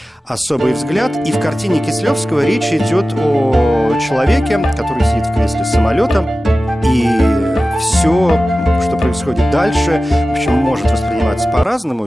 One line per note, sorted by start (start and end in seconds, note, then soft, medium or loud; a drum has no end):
0.58 1.30 D3 soft
0.58 0.95 A4 medium
0.58 0.96 D5 medium
0.58 0.96 F5 medium
0.95 1.54 D4 soft
0.95 1.55 F4 soft
0.95 1.15 A4 soft
0.95 1.55 A4 soft
0.95 1.14 D5 soft
0.95 1.13 F5 medium
1.14 1.32 D5 soft
1.14 1.33 F5 soft
1.32 2.04 A2 medium
1.32 1.68 A4 medium
1.32 1.69 D5 medium
1.32 1.69 F5 medium
1.69 2.28 D4 soft
1.69 2.29 F4 soft
1.69 1.88 A4 soft
1.69 2.29 A4 soft
1.69 1.88 D5 medium
1.69 1.86 F5 medium
1.87 2.04 D5 soft
1.87 2.05 F5 soft
2.05 2.78 A2 medium
2.05 2.41 A4 medium
2.05 2.42 D5 medium
2.05 2.42 F5 medium
2.42 3.02 D4 soft
2.42 3.02 F4 soft
2.42 2.61 A4 medium
2.42 3.02 A4 soft
2.42 2.61 D5 medium
2.42 2.59 F5 medium
2.61 2.78 D5 soft
2.61 2.79 F5 medium
2.79 3.51 A2 medium
2.79 3.15 A4 medium
2.79 3.15 D5 medium
2.79 3.16 F5 medium
3.16 3.46 D4 soft
3.16 3.46 F4 soft
3.16 3.35 A4 medium
3.16 3.46 A4 soft
3.16 3.34 D5 medium
3.16 3.33 F5 medium
3.34 3.51 D5 soft
3.34 3.52 F5 soft
3.52 4.96 D3 medium
3.52 3.88 A4 medium
3.52 3.89 D5 medium
3.52 3.89 F5 medium
3.52 3.75 F5 medium
3.52 bombo low medium
3.73 3.90 G5 medium
3.89 4.25 D4 soft
3.89 4.08 A4 medium
3.89 4.08 D5 medium
3.89 4.06 F5 medium
3.89 4.07 A5 medium
4.08 4.25 D5 soft
4.08 4.26 F5 medium
4.08 4.29 G5 medium
4.26 4.62 F4 medium
4.26 4.61 A4 medium
4.26 4.62 D5 medium
4.26 4.63 F5 medium
4.26 4.41 F5 medium
4.26 bombo low medium
4.42 4.48 G5 medium
4.46 4.64 F5 medium
4.62 4.98 D4 soft
4.62 4.81 A4 soft
4.62 4.80 D5 medium
4.62 4.79 F5 medium
4.62 4.70 G5 medium
4.62 bombo rim medium
4.62 bombo low medium
4.80 4.98 D5 soft
4.80 4.99 F5 soft
4.80 5.04 A5 medium
4.99 6.42 A2 medium
4.99 5.34 A4 medium
4.99 5.35 D5 medium
4.99 5.36 F5 medium
4.99 5.19 F5 medium
4.99 bombo low medium
5.21 5.36 F5 medium
5.35 5.72 D4 soft
5.35 5.54 A4 medium
5.35 5.55 D5 medium
5.35 5.45 D5 medium
5.35 5.53 F5 medium
5.35 bombo low medium
5.54 5.72 D5 soft
5.54 5.72 F5 soft
5.54 6.07 F5 medium
5.72 6.09 F4 soft
5.72 6.07 A4 medium
5.72 6.08 D5 medium
5.72 6.08 F5 medium
5.72 bombo low medium
6.08 6.45 D4 soft
6.08 6.27 A4 soft
6.08 6.27 D5 medium
6.08 6.26 F5 medium
6.08 bombo rim medium
6.08 bombo low medium
6.27 6.45 D5 soft
6.27 6.45 F5 soft
6.45 7.88 A2 medium
6.45 6.81 E4 medium
6.45 6.82 A4 medium
6.45 6.82 C#5 medium
6.45 6.80 E5 medium
6.45 6.82 A5 medium
6.45 bombo low medium
6.49 6.55 E5 medium
6.67 6.73 G5 medium
6.82 7.18 A3 soft
6.82 7.00 E4 medium
6.82 7.00 A4 medium
6.82 7.00 E5 medium
6.82 6.99 A5 medium
6.82 6.91 A5 medium
6.82 bombo low medium
7.00 7.18 E4 soft
7.00 7.18 A4 soft
7.00 7.20 G5 medium
7.00 7.18 A5 medium
7.19 7.54 C#4 medium
7.19 7.54 E4 medium
7.19 7.54 A4 medium
7.19 7.56 C#5 medium
7.19 7.54 E5 medium
7.19 7.38 E5 medium
7.19 7.55 A5 medium
7.19 bombo low medium
7.41 7.61 E5 medium
7.55 7.91 A3 soft
7.55 7.73 E4 medium
7.55 7.73 A4 medium
7.55 7.74 E5 soft
7.55 7.72 A5 medium
7.55 bombo rim soft
7.55 bombo low soft
7.59 7.77 G5 medium
7.73 7.92 E4 soft
7.73 7.91 A4 soft
7.73 7.92 A5 soft
7.73 7.93 A5 medium
7.92 9.35 F2 medium
7.92 8.27 A4 medium
7.92 8.28 C5 medium
7.92 8.29 F5 medium
7.92 8.13 F5 medium
7.92 bombo low medium
8.12 8.28 G5 medium
8.28 8.65 A3 soft
8.28 8.47 A4 medium
8.28 8.47 C5 medium
8.28 8.46 F5 medium
8.28 bombo rim medium
8.28 bombo low soft
8.47 8.65 C5 soft
8.47 8.65 F5 soft
8.47 8.99 F5 medium
8.66 9.01 C4 medium
8.66 9.01 A4 medium
8.66 9.01 C5 medium
8.66 9.02 F5 medium
8.66 bombo low medium
9.02 9.37 A3 soft
9.02 9.20 A4 soft
9.02 9.19 C5 soft
9.02 9.18 F5 soft
9.02 bombo rim soft
9.02 bombo low soft
9.20 9.39 C5 soft
9.20 9.38 F5 soft
9.37 10.80 D3 medium
9.37 9.73 A4 medium
9.37 9.74 D5 medium
9.37 9.55 F5 medium
9.37 9.75 F5 medium
9.37 bombo low medium
9.56 9.73 G5 medium
9.74 10.10 F4 soft
9.74 9.93 A4 soft
9.74 9.93 D5 medium
9.74 9.91 F5 medium
9.74 9.90 A5 medium
9.74 bombo low soft
9.91 10.11 D5 soft
9.91 10.11 F5 medium
9.91 9.97 G5 medium
10.10 10.47 A4 medium
10.10 10.48 D5 medium
10.10 10.26 F5 medium
10.10 10.48 F5 medium
10.10 bombo low medium
10.27 10.44 F5 medium
10.45 10.83 F4 soft
10.45 10.66 A4 medium
10.45 10.63 G5 medium
10.45 bombo rim soft
10.45 bombo low soft
10.49 10.67 D5 medium
10.49 10.65 F5 medium
10.64 10.84 D5 soft
10.64 10.84 F5 soft
10.64 10.70 A5 medium
10.82 11.63 A2 medium
10.82 11.19 A4 medium
10.82 11.20 D5 medium
10.82 11.00 F5 medium
10.82 11.20 F5 medium
10.82 bombo low medium
11.01 11.20 F5 medium
11.19 11.56 F4 soft
11.19 11.39 A4 medium
11.19 11.36 D5 medium
11.19 11.39 D5 medium
11.19 11.37 F5 medium
11.19 bombo low soft
11.37 11.56 D5 soft
11.37 11.63 F5 medium
11.37 11.57 F5 soft
11.57 11.63 A4 medium
11.57 11.63 D5 medium
11.57 11.63 F5 medium
11.57 bombo low medium